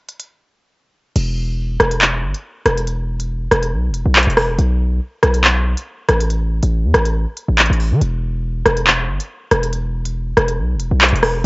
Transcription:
0.09 closed hi-hat
0.20 closed hi-hat
1.16 808-style bass E1, closed hi-hat, crash
1.80 808-style bass E1, cross-stick, closed hi-hat
1.91 closed hi-hat
2.01 clap, closed hi-hat
2.23 808-style bass G1
2.34 closed hi-hat
2.66 808-style bass E1, cross-stick, closed hi-hat
2.77 closed hi-hat
2.87 closed hi-hat
3.20 closed hi-hat
3.51 808-style bass E1, cross-stick, closed hi-hat
3.63 closed hi-hat
3.73 808-style bass B1
3.89 808-style bass E1
3.94 closed hi-hat
4.06 808-style bass B1
4.16 clap, closed hi-hat
4.23 closed hi-hat
4.27 808-style bass E1, closed hi-hat
4.37 cross-stick, open hi-hat
4.59 808-style bass B1, closed hi-hat
5.23 808-style bass B1, cross-stick, closed hi-hat
5.34 closed hi-hat
5.44 clap, closed hi-hat
5.77 closed hi-hat
6.08 808-style bass A1, cross-stick, closed hi-hat
6.20 closed hi-hat
6.30 closed hi-hat
6.63 808-style bass A1, closed hi-hat
6.84 808-style bass E2
6.94 808-style bass A1, cross-stick, closed hi-hat
7.05 closed hi-hat
7.37 closed hi-hat
7.48 808-style bass A1
7.59 clap, closed hi-hat
7.66 closed hi-hat
7.70 808-style bass A1, closed hi-hat
7.80 open hi-hat
7.91 808-style bass E3
8.01 808-style bass E1, closed hi-hat
8.66 808-style bass E1, cross-stick, closed hi-hat
8.77 closed hi-hat
8.87 clap, closed hi-hat
9.09 808-style bass G1
9.20 closed hi-hat
9.51 808-style bass E1, cross-stick, closed hi-hat
9.63 closed hi-hat
9.73 closed hi-hat
10.05 closed hi-hat
10.37 808-style bass E1, cross-stick, closed hi-hat
10.48 closed hi-hat
10.59 808-style bass B1
10.75 808-style bass E1
10.80 closed hi-hat
10.91 808-style bass B1
11.01 clap, closed hi-hat
11.09 closed hi-hat
11.13 808-style bass E1, closed hi-hat
11.23 cross-stick, open hi-hat

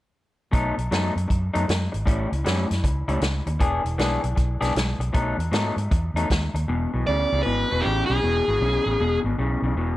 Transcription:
0.52 fingered electric bass B1, clean electric guitar B2 F#3 A3 D#4, kick, closed hi-hat
0.78 fingered electric bass B1, muted clean electric guitar stroke, closed hi-hat
0.91 fingered electric bass F#2, clean electric guitar B2 F#3 A3 D#4, snare, closed hi-hat
1.16 fingered electric bass F#2, muted clean electric guitar stroke, closed hi-hat
1.28 fingered electric bass F#2, muted clean electric guitar stroke, kick, closed hi-hat
1.54 fingered electric bass F#2, clean electric guitar B2 F#3 A3 D#4, closed hi-hat
1.69 fingered electric bass F#2, snare, closed hi-hat
1.92 fingered electric bass G#1, muted clean electric guitar stroke, closed hi-hat
2.06 fingered electric bass A1, clean electric guitar A2 G3 C#4 E4, kick, closed hi-hat
2.31 fingered electric bass C#2, muted clean electric guitar stroke, closed hi-hat
2.44 fingered electric bass F#2, clean electric guitar A2 G3 C#4 E4, snare, closed hi-hat
2.69 fingered electric bass F#2, muted clean electric guitar stroke, snare, closed hi-hat
2.84 fingered electric bass C#2, muted clean electric guitar stroke, kick, closed hi-hat
3.08 fingered electric bass C#2, clean electric guitar A2 G3 C#4 E4, closed hi-hat
3.21 fingered electric bass C#2, muted clean electric guitar stroke, snare, closed hi-hat
3.46 fingered electric bass D#2, muted clean electric guitar stroke, closed hi-hat
3.60 fingered electric bass E1, clean electric guitar E3 B3 D4 G#4, kick, closed hi-hat
3.84 fingered electric bass E1, muted clean electric guitar stroke, closed hi-hat
3.98 fingered electric bass B1, clean electric guitar E3 B3 D4 G#4, snare, closed hi-hat
4.23 fingered electric bass B1, muted clean electric guitar stroke, closed hi-hat
4.36 fingered electric bass B1, muted clean electric guitar stroke, kick, closed hi-hat
4.61 fingered electric bass B1, clean electric guitar E3 B3 D4 G#4, snare, closed hi-hat
4.75 fingered electric bass B1, muted clean electric guitar stroke, snare, closed hi-hat
4.99 fingered electric bass B1, muted clean electric guitar stroke, closed hi-hat
5.13 fingered electric bass B1, clean electric guitar B2 F#3 A3 D#4, kick, closed hi-hat
5.38 fingered electric bass E2, muted clean electric guitar stroke, closed hi-hat
5.51 fingered electric bass G#2, clean electric guitar B2 F#3 A3 D#4, snare, closed hi-hat
5.76 fingered electric bass G#2, muted clean electric guitar stroke, closed hi-hat
5.91 fingered electric bass E2, muted clean electric guitar stroke, kick, closed hi-hat
6.14 fingered electric bass E2, clean electric guitar B2 F#3 A3 D#4, closed hi-hat
6.30 fingered electric bass D#2, muted clean electric guitar stroke, kick, snare, closed hi-hat
6.54 fingered electric bass D#2, muted clean electric guitar stroke, closed hi-hat
6.68 fingered electric bass E1, clean electric guitar E2 B2
6.93 fingered electric bass B1, clean electric guitar E2 B2
7.07 fingered electric bass D2, clean electric guitar E2 C#3, lead electric guitar D5
7.32 fingered electric bass C#2, clean electric guitar E2 C#3
7.43 fingered electric bass G#1, clean electric guitar E2 B2, lead electric guitar B4
7.70 fingered electric bass E1, clean electric guitar E2 B2
7.81 clean electric guitar E2 C#3, lead electric guitar G4
7.86 fingered electric bass A1
8.06 fingered electric bass B1, clean electric guitar E2, lead electric guitar G#4
8.10 clean electric guitar C#3
8.23 fingered electric bass E1, clean electric guitar E2 B2
8.48 fingered electric bass G#1, clean electric guitar E2 B2
8.61 fingered electric bass B1, clean electric guitar E2 C#3
8.86 fingered electric bass A1, clean electric guitar E2 C#3
9.00 fingered electric bass E1, clean electric guitar E2 B2
9.24 fingered electric bass G#1, clean electric guitar E2 B2
9.38 fingered electric bass B1, clean electric guitar E2 C#3
9.62 fingered electric bass B1, clean electric guitar E2 C#3
9.75 fingered electric bass E1, clean electric guitar E2 B2

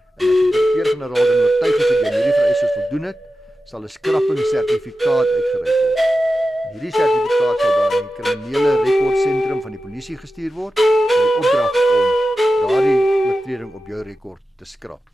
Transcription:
0.20 pan flute F#4
0.52 pan flute A4
0.84 pan flute A4
1.16 pan flute B4
1.64 pan flute A4
1.79 pan flute B4
2.04 pan flute E5
2.11 pan flute C#5
2.22 pan flute D5
4.04 pan flute G4
4.36 pan flute A4
4.67 pan flute A4
5.00 pan flute B4
5.65 pan flute C5
5.97 pan flute E5
6.93 pan flute A4, quena A5
7.26 pan flute B4, quena B5
7.59 pan flute D5, quena D6
7.90 pan flute B4, quena B5
8.23 pan flute B4, quena B5
8.54 pan flute A4, quena B5
8.59 quena A5
8.85 pan flute G4, quena G5
10.77 pan flute A4, quena B5
10.83 quena A5
11.09 pan flute B4, quena B5
11.42 pan flute D5, quena D6
11.73 pan flute B4, quena B5
12.37 pan flute A4, quena A5
12.68 pan flute G4
12.72 quena G5

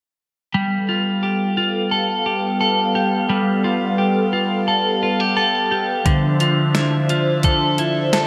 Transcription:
0.54 clean electric guitar G3, analog synth pad G3 B3 A4 F5
0.89 clean electric guitar F4
1.23 clean electric guitar G4
1.57 clean electric guitar F4
1.91 clean electric guitar A4
2.26 clean electric guitar G4
2.61 clean electric guitar A4
2.95 clean electric guitar G4
3.29 clean electric guitar G3
3.64 clean electric guitar F4
3.98 clean electric guitar G4
4.33 clean electric guitar F4
4.68 clean electric guitar A4
5.03 clean electric guitar F4
5.20 clean electric guitar G4
5.37 clean electric guitar A4
5.71 clean electric guitar G4
6.05 clean electric guitar D3, analog synth pad F3 D4 C5 E5, kick, closed hi-hat
6.40 clean electric guitar F4, closed hi-hat
6.75 clean electric guitar E4, snare, closed hi-hat
7.09 clean electric guitar F4, closed hi-hat
7.43 clean electric guitar A4, kick, closed hi-hat
7.78 clean electric guitar E4, closed hi-hat
8.13 clean electric guitar A4, snare, closed hi-hat

